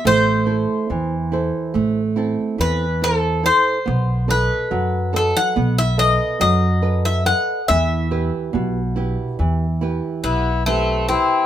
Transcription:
X:1
M:9/8
L:1/16
Q:3/8=47
K:Em
V:1 name="Bouzouki"
c12 B2 A2 c2- | c2 B4 A f2 e ^d2 d3 e f2 | e12 B,2 A,2 C2 |]
V:2 name="Nylon-string guitar"
A,2 [EAc]2 E,2 [EAc]2 A,2 [CEA]2 E,2 [EAc]2 [EAc]2 | B,2 [AB^d]2 F,2 [ABd]2 B,2 [ABd]2 F,2 [ABd]2 [ABd]2 | E,2 [EGB]2 B,,2 [EGB]2 E,2 [EGB]4 [EGB]2 [EGB]2 |]
V:3 name="Accordion"
z16 z2 | z16 z2 | z12 E2 C2 E2 |]
V:4 name="Upright bass" clef=bass
A,,,4 E,,4 A,,,4 E,,6 | B,,,4 F,,4 B,,,4 F,,6 | E,,4 B,,,4 E,,4 B,,,6 |]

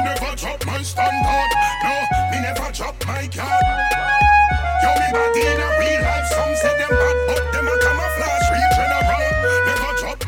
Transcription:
X:1
M:9/8
L:1/16
Q:3/8=71
K:Ebm
V:1 name="Accordion"
z6 g a2 b a c' a2 g2 f2 | z6 g2 a g a3 g f g3 | B2 =d2 e2 f2 e2 d2 c3- c/2 c/2 B2 | c2 e2 f2 g2 f2 e2 c4- c/2 z3/2 |]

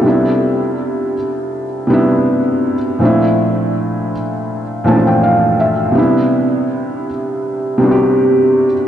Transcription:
X:1
M:4/4
L:1/16
Q:"Swing 16ths" 1/4=81
K:C
V:1 name="Felt piano"
[FA] z12 z3 | z8 z2 a g f2 e2 | z16 |]
V:2 name="Felt piano"
[C,G,B,DE]6 z4 [C,G,B,DE]4 z2 | [_B,,F,A,CDE]6 z4 [B,,E,F,A,C_D=D]4 z2 | [C,G,B,DE]6 z4 [C,G,B,D^FG]4 z2 |]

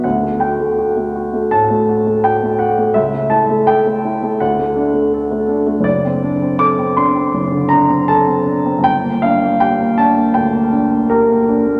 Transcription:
X:1
M:4/4
L:1/16
Q:1/4=82
K:D
V:1 name="Grand piano"
f2 g6 a4 g2 f2 | e2 a2 g4 f4 z4 | [K:Gm] d4 d'2 c'4 b2 a4 | g2 f2 g2 a2 g4 B4 |]
V:2 name="Grand piano"
D,, A, F A, F A, F A, A,, A, F A, F A, F A, | C,, A, E A, A A, E A, D,, A, D A, A A, D A, | [K:Gm] ^F,,, C D C A C D C F,,, D, D C A C D C | G,,, B, D B, G B, D B, D,, B, D B, G B, D B, |]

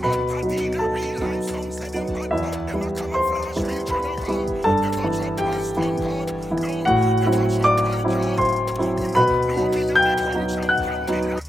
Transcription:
X:1
M:3/4
L:1/8
Q:1/4=80
K:Em
V:1 name="Grand piano"
[Bb]2 [Aa]4 | [Ee]2 [cc']2 [Bb]2 | [Aa]2 [Gg]4 | [Ff]2 [dd']2 [cc']2 |
[Bb]2 [gg']2 [ff']2 |]
V:2 name="Grand piano"
B,, [F,B,^D]2 [F,B,D]2 [F,B,D] | E,, [G,B,E]2 [G,B,E]2 [G,B,E] | G,, [E,B,E]2 [E,B,E]2 [E,B,E] | A,, [F,CE]2 [F,CE]2 [F,CE] |
B,, [F,B,^D]2 [F,B,D]2 [F,B,D] |]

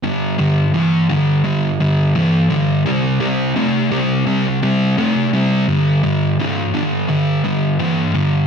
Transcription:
X:1
M:4/4
L:1/8
Q:1/4=85
K:Clyd
V:1 name="Distorted electric guitar" clef=bass
[G,,D,] [G,,D,] [G,,E,] [G,,D,] [G,,D,] [G,,D,] [G,,E,] [G,,D,] | [C,G,] [C,G,] [C,A,] [C,G,] [C,G,] [C,G,] [C,A,] [C,G,] | [G,,D,] [G,,D,] [G,,E,] [G,,D,] [G,,D,] [G,,D,] [G,,E,] [G,,D,] |]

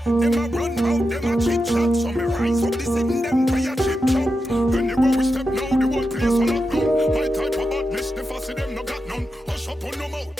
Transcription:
X:1
M:7/8
L:1/8
Q:1/4=124
K:Eb
V:1 name="Felt piano"
B,2 F B, G B, F | B,2 F B, G B, F | C2 G C G B, F | C2 G C G B, F |
[EGBe]6- [EGBe]- | [EGBe]6- [EGBe] |]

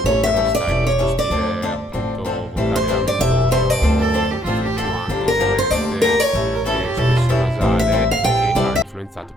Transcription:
X:1
M:4/4
L:1/16
Q:"Swing" 1/4=190
K:Aphr
V:1 name="Steel-string acoustic guitar"
^c2 e4 d4 c4 d2- | d12 z4 | z2 c4 d2 e4 c2 d2- | d12- d2 z2 |
z2 B4 c2 d4 B2 ^c2- | ^c12- c2 z2 | z2 e4 f2 g4 d2 e2 |]
V:2 name="Violin"
z16 | z16 | z16 | z2 A4 G2 F2 G2 A4- |
A z12 z3 | z2 B2 A2 G2 A2 F2 E4- | E z12 z3 |]
V:3 name="Steel-string acoustic guitar"
[E,G,^CEA]2 z2 [E,G,CEA]2 z2 [E,G,CEA]2 z2 [E,G,CEA]2 z2 | [D,F,CDA]2 z2 [D,F,CDA]2 z2 [D,F,CDA]2 z2 [D,F,CDA]2 z2 | [E,G,CEA]2 z2 [E,G,CEA]2 z2 [E,G,CEA]2 z2 [E,G,CEA]2 z2 | [D,F,CDA]2 z2 [D,F,CDA]2 z2 [D,F,CDA]2 z2 [D,F,CDA]2 z2 |
[D,F,B,DG]2 z2 [D,F,B,DG]2 z2 [D,F,B,DG]2 z2 [D,F,B,DG]2 z2 | [E,G,^CEA]2 z2 [E,G,CEA]2 z2 [E,G,CEA]2 z2 [E,G,CEA]2 z2 | [E,G,CEA]2 z2 [E,G,CEA]2 z2 [E,G,CEA]2 z2 [E,G,CEA]2 z2 |]
V:4 name="Upright bass" clef=bass
A,,,8 E,,,8 | D,,8 A,,,8 | A,,,8 E,,,8 | D,,8 A,,,8 |
G,,,8 D,,8 | A,,,8 E,,,8 | A,,,8 B,,,4 C,,4 |]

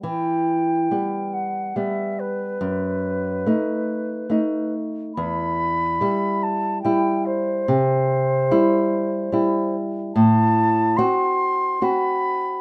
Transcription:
X:1
M:3/4
L:1/8
Q:1/4=71
K:Em
V:1 name="Flute"
g3 f e B- | B4- B z | b3 a g c- | c4- c z |
a2 c'2 b2 |]
V:2 name="Nylon-string guitar"
E,2 [G,B,]2 [G,B,]2 | F,,2 [A,^D]2 [A,D]2 | E,,2 [G,E]2 [G,E]2 | C,2 [G,E]2 [G,E]2 |
A,,2 [CF]2 [CF]2 |]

